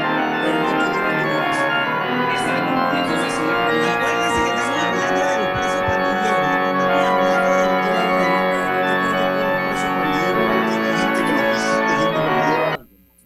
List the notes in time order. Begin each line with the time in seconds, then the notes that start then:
Already playing: D#1 D#2
0.03 C4 A5
0.18 F#5
0.33 A5
0.44 D#3
0.48 F5
0.63 C4 A5
0.78 F5
0.94 C5
1.03 D#3
1.09 A5
1.24 C#1 C#2 C#5
1.39 F4
1.44 C#4
1.53 C#5
1.69 F5
1.84 D#1 D#2 B4
2.00 F#4
2.05 B3
2.15 B4
2.29 F#5
2.44 F1 F2 C5
2.60 F4
2.65 C4
2.75 C5
2.90 F5
3.06 A#1 A#2 C#5
3.21 F4
3.37 C#5
3.48 F3
3.53 F5
3.68 A#3 A#5
3.84 G#5
3.99 A#5
4.09 F3
4.14 F5
4.30 A#3 A#5
4.45 F5
4.61 C#5
4.72 F3
4.77 A#5
4.92 F#1 F#2 C#5
5.07 C#4 F#4
5.22 A5
5.37 C#5
5.53 C#4 F#5
5.68 C#5
5.83 A5
5.98 C#4 C#5
6.14 F#5
6.28 C#5
6.42 C#4 A5
6.58 C#5
6.73 F#1 F#2 C#5
6.88 C#4 F4
7.02 B5
7.18 C#5
7.33 C#4 F5
7.47 C#5
7.63 B5
7.77 C#4 C#5
7.92 F5
8.08 C#5
8.22 C#4 B5
8.37 C#5
8.53 F#1 F#2 C#5
8.67 C#4 F#4
8.82 A5
8.97 C#5
9.12 C#4 F#5
9.28 C#5
9.42 A5
9.57 C#4 C#5
9.73 F#5
9.88 C#5
10.03 C#4 A5
10.17 C#5
10.32 A1 A2 C#5
10.48 C#4 F#4
10.62 A5
10.77 C#5
10.92 C#4 F#5
11.07 C#5
11.22 A5
11.36 C#4 C#5
11.52 F#5
11.67 C#5
11.81 C#4 A5
11.96 C#5
12.12 D#1 D#2 D#5
12.26 A#3 F#4
12.41 A#5
12.56 D#5
12.71 A#3 F#5